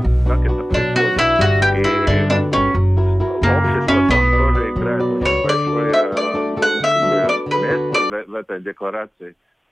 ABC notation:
X:1
M:6/8
L:1/8
Q:3/8=89
K:Bm
V:1 name="Mandolin"
z3 D F E | F G E D D C | z3 ^A,2 C | B,4- B, c |
[K:D] d2 e d2 f | e2 d B2 d |]
V:2 name="Nylon-string guitar"
B,, [B,DF] [B,DF] F, [B,DF] [B,DF] | G, [FGB] [FGB] D, [FGB] [FGB] | F, [EF^A] [EFA] C, [EFA] [EFA] | B, [FBd] [FBd] F, [FBd] [FBd] |
[K:D] D, [DFA] [DFA] A, [DFA] [DFA] | D, [B,DF] [B,DF] D, [B,DF] [B,DF] |]
V:3 name="Upright bass" clef=bass
B,,,3 B,,2 B,,, | G,,,3 G,,2 G,,, | F,,,3 F,,2 F,,, | B,,,3 B,,2 C,, |
[K:D] z6 | z6 |]